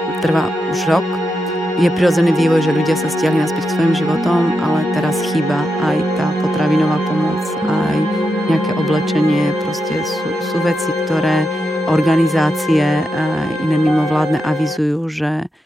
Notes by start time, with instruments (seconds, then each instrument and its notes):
Already playing: string section F#3 F#4 G#4 A#4 F#5, synth texture A#4 A#5
0.08 handpan F#4
2.39 handpan C4
4.15 handpan A#3
4.73 synth texture C5 C6
5.88 handpan C5
7.33 string section C5
7.62 handpan G#3
13.87 handpan F#5